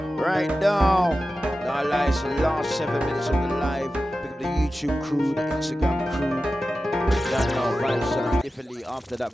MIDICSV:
0, 0, Header, 1, 3, 480
1, 0, Start_track
1, 0, Tempo, 626959
1, 619, Time_signature, 4, 2, 24, 8
1, 6442, End_track
2, 0, Start_track
2, 0, Title_t, "Kora"
2, 0, Program_c, 0, 46
2, 0, Note_on_c, 0, 51, 70
2, 0, Note_on_c, 0, 67, 67
2, 0, Note_on_c, 0, 68, 72
2, 0, Note_on_c, 0, 70, 60
2, 133, Note_off_c, 0, 70, 0
2, 136, Note_on_c, 0, 70, 63
2, 215, Note_off_c, 0, 68, 0
2, 257, Note_off_c, 0, 51, 0
2, 266, Note_on_c, 0, 51, 76
2, 375, Note_on_c, 0, 63, 62
2, 387, Note_off_c, 0, 67, 0
2, 613, Note_on_c, 0, 53, 78
2, 657, Note_off_c, 0, 51, 0
2, 797, Note_on_c, 0, 79, 71
2, 849, Note_on_c, 0, 77, 62
2, 926, Note_on_c, 0, 80, 66
2, 972, Note_off_c, 0, 79, 0
2, 989, Note_on_c, 0, 79, 58
2, 1041, Note_off_c, 0, 77, 0
2, 1044, Note_on_c, 0, 77, 64
2, 1095, Note_on_c, 0, 75, 65
2, 1096, Note_on_c, 0, 68, 70
2, 1110, Note_off_c, 0, 70, 0
2, 1142, Note_off_c, 0, 79, 0
2, 1163, Note_off_c, 0, 77, 0
2, 1166, Note_on_c, 0, 77, 66
2, 1230, Note_off_c, 0, 75, 0
2, 1234, Note_on_c, 0, 75, 66
2, 1290, Note_on_c, 0, 74, 70
2, 1336, Note_off_c, 0, 63, 0
2, 1338, Note_on_c, 0, 72, 62
2, 1406, Note_off_c, 0, 74, 0
2, 1410, Note_on_c, 0, 74, 70
2, 1455, Note_off_c, 0, 75, 0
2, 1468, Note_off_c, 0, 53, 0
2, 1473, Note_on_c, 0, 75, 71
2, 1477, Note_on_c, 0, 53, 76
2, 1526, Note_off_c, 0, 74, 0
2, 1529, Note_on_c, 0, 74, 67
2, 1579, Note_off_c, 0, 72, 0
2, 1582, Note_on_c, 0, 72, 68
2, 1615, Note_off_c, 0, 80, 0
2, 1621, Note_off_c, 0, 53, 0
2, 1651, Note_on_c, 0, 70, 66
2, 1719, Note_off_c, 0, 68, 0
2, 1722, Note_on_c, 0, 68, 63
2, 1765, Note_off_c, 0, 70, 0
2, 1768, Note_on_c, 0, 70, 64
2, 1831, Note_off_c, 0, 72, 0
2, 1831, Note_on_c, 0, 46, 68
2, 1834, Note_on_c, 0, 72, 59
2, 1898, Note_off_c, 0, 70, 0
2, 1901, Note_on_c, 0, 70, 57
2, 1931, Note_off_c, 0, 77, 0
2, 1965, Note_off_c, 0, 68, 0
2, 1968, Note_on_c, 0, 68, 69
2, 2017, Note_off_c, 0, 70, 0
2, 2020, Note_on_c, 0, 70, 63
2, 2068, Note_off_c, 0, 72, 0
2, 2071, Note_on_c, 0, 72, 61
2, 2137, Note_off_c, 0, 70, 0
2, 2141, Note_on_c, 0, 70, 59
2, 2190, Note_off_c, 0, 46, 0
2, 2199, Note_on_c, 0, 46, 71
2, 2202, Note_on_c, 0, 67, 66
2, 2248, Note_off_c, 0, 68, 0
2, 2255, Note_on_c, 0, 68, 61
2, 2293, Note_off_c, 0, 75, 0
2, 2301, Note_off_c, 0, 70, 0
2, 2304, Note_on_c, 0, 70, 66
2, 2373, Note_off_c, 0, 67, 0
2, 2376, Note_on_c, 0, 67, 66
2, 2377, Note_off_c, 0, 74, 0
2, 2422, Note_off_c, 0, 68, 0
2, 2436, Note_on_c, 0, 65, 62
2, 2496, Note_on_c, 0, 63, 59
2, 2550, Note_on_c, 0, 53, 84
2, 2583, Note_off_c, 0, 46, 0
2, 2683, Note_on_c, 0, 74, 68
2, 2729, Note_off_c, 0, 63, 0
2, 2915, Note_off_c, 0, 74, 0
2, 2918, Note_on_c, 0, 74, 64
2, 2980, Note_off_c, 0, 72, 0
2, 3023, Note_on_c, 0, 68, 78
2, 3069, Note_off_c, 0, 67, 0
2, 3158, Note_on_c, 0, 72, 65
2, 3278, Note_off_c, 0, 70, 0
2, 3388, Note_off_c, 0, 53, 0
2, 3398, Note_on_c, 0, 53, 75
2, 3543, Note_off_c, 0, 53, 0
2, 3595, Note_off_c, 0, 65, 0
2, 3738, Note_on_c, 0, 51, 69
2, 3783, Note_off_c, 0, 74, 0
2, 3974, Note_on_c, 0, 70, 63
2, 4067, Note_off_c, 0, 68, 0
2, 4068, Note_off_c, 0, 72, 0
2, 4100, Note_off_c, 0, 51, 0
2, 4109, Note_on_c, 0, 51, 77
2, 4216, Note_on_c, 0, 63, 66
2, 4457, Note_on_c, 0, 53, 89
2, 4502, Note_off_c, 0, 51, 0
2, 4527, Note_on_c, 0, 77, 70
2, 4590, Note_on_c, 0, 75, 67
2, 4641, Note_on_c, 0, 79, 75
2, 4694, Note_off_c, 0, 77, 0
2, 4697, Note_on_c, 0, 77, 65
2, 4758, Note_off_c, 0, 75, 0
2, 4761, Note_on_c, 0, 75, 67
2, 4830, Note_on_c, 0, 74, 64
2, 4875, Note_off_c, 0, 77, 0
2, 4876, Note_off_c, 0, 63, 0
2, 4878, Note_on_c, 0, 77, 61
2, 4931, Note_off_c, 0, 75, 0
2, 4932, Note_on_c, 0, 68, 73
2, 4934, Note_on_c, 0, 75, 66
2, 4948, Note_off_c, 0, 70, 0
2, 4978, Note_off_c, 0, 79, 0
2, 4980, Note_off_c, 0, 74, 0
2, 4994, Note_on_c, 0, 74, 71
2, 5065, Note_on_c, 0, 72, 80
2, 5113, Note_off_c, 0, 75, 0
2, 5116, Note_on_c, 0, 75, 72
2, 5162, Note_off_c, 0, 74, 0
2, 5167, Note_on_c, 0, 74, 72
2, 5236, Note_off_c, 0, 68, 0
2, 5239, Note_on_c, 0, 68, 76
2, 5293, Note_off_c, 0, 53, 0
2, 5301, Note_on_c, 0, 53, 86
2, 5305, Note_on_c, 0, 70, 74
2, 5361, Note_on_c, 0, 67, 70
2, 5407, Note_off_c, 0, 68, 0
2, 5417, Note_on_c, 0, 68, 75
2, 5460, Note_off_c, 0, 53, 0
2, 5480, Note_off_c, 0, 70, 0
2, 5483, Note_on_c, 0, 70, 68
2, 5546, Note_off_c, 0, 72, 0
2, 5549, Note_on_c, 0, 72, 76
2, 5601, Note_off_c, 0, 68, 0
2, 5604, Note_on_c, 0, 68, 69
2, 5642, Note_off_c, 0, 77, 0
2, 5650, Note_off_c, 0, 67, 0
2, 5651, Note_off_c, 0, 70, 0
2, 5654, Note_on_c, 0, 70, 60
2, 5655, Note_on_c, 0, 46, 74
2, 5721, Note_off_c, 0, 72, 0
2, 5724, Note_on_c, 0, 72, 59
2, 5792, Note_off_c, 0, 74, 0
2, 5795, Note_on_c, 0, 74, 68
2, 5841, Note_off_c, 0, 75, 0
2, 5845, Note_on_c, 0, 67, 72
2, 5891, Note_off_c, 0, 68, 0
2, 5900, Note_on_c, 0, 68, 65
2, 5962, Note_off_c, 0, 70, 0
2, 5965, Note_on_c, 0, 70, 64
2, 6025, Note_off_c, 0, 46, 0
2, 6033, Note_off_c, 0, 72, 0
2, 6033, Note_on_c, 0, 46, 82
2, 6036, Note_on_c, 0, 72, 75
2, 6081, Note_on_c, 0, 60, 68
2, 6140, Note_on_c, 0, 62, 69
2, 6207, Note_on_c, 0, 63, 70
2, 6253, Note_off_c, 0, 74, 0
2, 6269, Note_on_c, 0, 65, 74
2, 6320, Note_off_c, 0, 62, 0
2, 6323, Note_on_c, 0, 62, 69
2, 6369, Note_off_c, 0, 63, 0
2, 6374, Note_on_c, 0, 53, 81
2, 6417, Note_off_c, 0, 46, 0
2, 6442, Note_off_c, 0, 53, 0
2, 6442, Note_off_c, 0, 60, 0
2, 6442, Note_off_c, 0, 62, 0
2, 6442, Note_off_c, 0, 65, 0
2, 6442, Note_off_c, 0, 67, 0
2, 6442, Note_off_c, 0, 68, 0
2, 6442, Note_off_c, 0, 70, 0
2, 6442, Note_off_c, 0, 72, 0
2, 6442, End_track
3, 0, Start_track
3, 0, Title_t, "Djembe"
3, 376, Note_on_c, 9, 62, 70
3, 453, Note_off_c, 9, 62, 0
3, 617, Note_on_c, 9, 64, 69
3, 693, Note_off_c, 9, 64, 0
3, 747, Note_on_c, 9, 62, 57
3, 824, Note_off_c, 9, 62, 0
3, 854, Note_on_c, 9, 62, 22
3, 854, Note_on_c, 9, 63, 74
3, 930, Note_off_c, 9, 62, 0
3, 930, Note_off_c, 9, 63, 0
3, 1097, Note_on_c, 9, 62, 78
3, 1174, Note_off_c, 9, 62, 0
3, 1236, Note_on_c, 9, 62, 22
3, 1313, Note_off_c, 9, 62, 0
3, 1477, Note_on_c, 9, 62, 50
3, 1553, Note_off_c, 9, 62, 0
3, 1585, Note_on_c, 9, 64, 70
3, 1661, Note_off_c, 9, 64, 0
3, 1819, Note_on_c, 9, 62, 70
3, 1819, Note_on_c, 9, 63, 66
3, 1896, Note_off_c, 9, 62, 0
3, 1896, Note_off_c, 9, 63, 0
3, 1959, Note_on_c, 9, 62, 21
3, 2036, Note_off_c, 9, 62, 0
3, 2304, Note_on_c, 9, 62, 69
3, 2381, Note_off_c, 9, 62, 0
3, 2540, Note_on_c, 9, 64, 67
3, 2616, Note_off_c, 9, 64, 0
3, 2677, Note_on_c, 9, 62, 59
3, 2754, Note_off_c, 9, 62, 0
3, 2779, Note_on_c, 9, 63, 79
3, 2855, Note_off_c, 9, 63, 0
3, 3021, Note_on_c, 9, 62, 75
3, 3097, Note_off_c, 9, 62, 0
3, 3155, Note_on_c, 9, 62, 21
3, 3231, Note_off_c, 9, 62, 0
3, 3261, Note_on_c, 9, 62, 21
3, 3338, Note_off_c, 9, 62, 0
3, 3393, Note_on_c, 9, 62, 51
3, 3470, Note_off_c, 9, 62, 0
3, 3497, Note_on_c, 9, 62, 21
3, 3497, Note_on_c, 9, 64, 65
3, 3574, Note_off_c, 9, 62, 0
3, 3574, Note_off_c, 9, 64, 0
3, 3739, Note_on_c, 9, 63, 69
3, 3815, Note_off_c, 9, 63, 0
3, 4215, Note_on_c, 9, 62, 62
3, 4291, Note_off_c, 9, 62, 0
3, 4452, Note_on_c, 9, 64, 62
3, 4528, Note_off_c, 9, 64, 0
3, 4585, Note_on_c, 9, 62, 50
3, 4662, Note_off_c, 9, 62, 0
3, 4690, Note_on_c, 9, 63, 62
3, 4766, Note_off_c, 9, 63, 0
3, 4928, Note_on_c, 9, 62, 64
3, 5005, Note_off_c, 9, 62, 0
3, 5069, Note_on_c, 9, 62, 20
3, 5145, Note_off_c, 9, 62, 0
3, 5180, Note_on_c, 9, 62, 22
3, 5256, Note_off_c, 9, 62, 0
3, 5309, Note_on_c, 9, 62, 53
3, 5385, Note_off_c, 9, 62, 0
3, 5414, Note_on_c, 9, 62, 23
3, 5414, Note_on_c, 9, 64, 68
3, 5491, Note_off_c, 9, 62, 0
3, 5491, Note_off_c, 9, 64, 0
3, 5653, Note_on_c, 9, 62, 70
3, 5653, Note_on_c, 9, 63, 69
3, 5729, Note_off_c, 9, 62, 0
3, 5729, Note_off_c, 9, 63, 0
3, 6135, Note_on_c, 9, 62, 76
3, 6212, Note_off_c, 9, 62, 0
3, 6370, Note_on_c, 9, 64, 69
3, 6442, Note_off_c, 9, 64, 0
3, 6442, End_track
0, 0, End_of_file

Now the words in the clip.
Right down. Now, lies the last seven minutes of the live. Pick up the YouTube crew, the Instagram crew. You're done now. Vibes turn out differently after that.